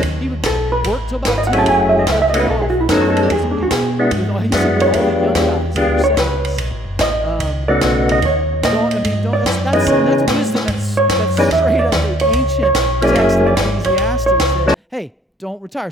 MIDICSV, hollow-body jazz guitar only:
0, 0, Header, 1, 2, 480
1, 0, Start_track
1, 0, Tempo, 410397
1, 41, Time_signature, 4, 2, 24, 8
1, 17242, End_track
2, 0, Start_track
2, 0, Title_t, "Hollow-body jazz guitar"
2, 0, Program_c, 0, 26
2, 540, Note_on_c, 0, 69, 78
2, 843, Note_on_c, 0, 71, 78
2, 844, Note_off_c, 0, 69, 0
2, 937, Note_off_c, 0, 71, 0
2, 1498, Note_on_c, 0, 71, 80
2, 1613, Note_on_c, 0, 75, 94
2, 1645, Note_off_c, 0, 71, 0
2, 1715, Note_off_c, 0, 75, 0
2, 1720, Note_on_c, 0, 78, 95
2, 1835, Note_off_c, 0, 78, 0
2, 1854, Note_on_c, 0, 81, 92
2, 1942, Note_off_c, 0, 81, 0
2, 1971, Note_on_c, 0, 80, 86
2, 2100, Note_off_c, 0, 80, 0
2, 2100, Note_on_c, 0, 78, 81
2, 2208, Note_off_c, 0, 78, 0
2, 2212, Note_on_c, 0, 76, 93
2, 2321, Note_off_c, 0, 76, 0
2, 2329, Note_on_c, 0, 75, 76
2, 2449, Note_off_c, 0, 75, 0
2, 2449, Note_on_c, 0, 76, 82
2, 2528, Note_off_c, 0, 76, 0
2, 2528, Note_on_c, 0, 78, 94
2, 2586, Note_off_c, 0, 78, 0
2, 2593, Note_on_c, 0, 76, 89
2, 2681, Note_off_c, 0, 76, 0
2, 2685, Note_on_c, 0, 75, 85
2, 2797, Note_off_c, 0, 75, 0
2, 2804, Note_on_c, 0, 71, 78
2, 2896, Note_off_c, 0, 71, 0
2, 2928, Note_on_c, 0, 69, 90
2, 3054, Note_off_c, 0, 69, 0
2, 3058, Note_on_c, 0, 68, 77
2, 3152, Note_off_c, 0, 68, 0
2, 3156, Note_on_c, 0, 66, 83
2, 3272, Note_off_c, 0, 66, 0
2, 3280, Note_on_c, 0, 64, 69
2, 3373, Note_off_c, 0, 64, 0
2, 3399, Note_on_c, 0, 63, 80
2, 3526, Note_on_c, 0, 66, 74
2, 3553, Note_off_c, 0, 63, 0
2, 3623, Note_off_c, 0, 66, 0
2, 3628, Note_on_c, 0, 69, 88
2, 3775, Note_off_c, 0, 69, 0
2, 3775, Note_on_c, 0, 67, 70
2, 3860, Note_off_c, 0, 67, 0
2, 3883, Note_on_c, 0, 68, 86
2, 4009, Note_on_c, 0, 59, 47
2, 4035, Note_off_c, 0, 68, 0
2, 4106, Note_on_c, 0, 62, 81
2, 4178, Note_off_c, 0, 59, 0
2, 4225, Note_off_c, 0, 62, 0
2, 4241, Note_on_c, 0, 66, 76
2, 4332, Note_off_c, 0, 66, 0
2, 4348, Note_on_c, 0, 68, 87
2, 4542, Note_off_c, 0, 68, 0
2, 5633, Note_on_c, 0, 73, 97
2, 5795, Note_off_c, 0, 73, 0
2, 5795, Note_on_c, 0, 71, 79
2, 6270, Note_off_c, 0, 71, 0
2, 7061, Note_on_c, 0, 73, 97
2, 7216, Note_off_c, 0, 73, 0
2, 7238, Note_on_c, 0, 71, 88
2, 7677, Note_off_c, 0, 71, 0
2, 8199, Note_on_c, 0, 75, 81
2, 8946, Note_off_c, 0, 75, 0
2, 8986, Note_on_c, 0, 74, 84
2, 9431, Note_off_c, 0, 74, 0
2, 9495, Note_on_c, 0, 75, 105
2, 9631, Note_off_c, 0, 75, 0
2, 9654, Note_on_c, 0, 73, 80
2, 10116, Note_on_c, 0, 75, 91
2, 10393, Note_off_c, 0, 73, 0
2, 10864, Note_off_c, 0, 75, 0
2, 10915, Note_on_c, 0, 74, 83
2, 11355, Note_off_c, 0, 74, 0
2, 11382, Note_on_c, 0, 75, 100
2, 11534, Note_off_c, 0, 75, 0
2, 11555, Note_on_c, 0, 73, 74
2, 12304, Note_off_c, 0, 73, 0
2, 12834, Note_on_c, 0, 73, 91
2, 13276, Note_off_c, 0, 73, 0
2, 13323, Note_on_c, 0, 74, 94
2, 13466, Note_off_c, 0, 74, 0
2, 13480, Note_on_c, 0, 76, 96
2, 13785, Note_off_c, 0, 76, 0
2, 13791, Note_on_c, 0, 74, 93
2, 14236, Note_off_c, 0, 74, 0
2, 14285, Note_on_c, 0, 73, 95
2, 14755, Note_off_c, 0, 73, 0
2, 14769, Note_on_c, 0, 73, 94
2, 15207, Note_off_c, 0, 73, 0
2, 15256, Note_on_c, 0, 74, 92
2, 15420, Note_off_c, 0, 74, 0
2, 15420, Note_on_c, 0, 76, 90
2, 15719, Note_off_c, 0, 76, 0
2, 15748, Note_on_c, 0, 74, 104
2, 16179, Note_off_c, 0, 74, 0
2, 16208, Note_on_c, 0, 73, 87
2, 16668, Note_off_c, 0, 73, 0
2, 16682, Note_on_c, 0, 73, 94
2, 17128, Note_off_c, 0, 73, 0
2, 17166, Note_on_c, 0, 74, 93
2, 17242, Note_off_c, 0, 74, 0
2, 17242, End_track
0, 0, End_of_file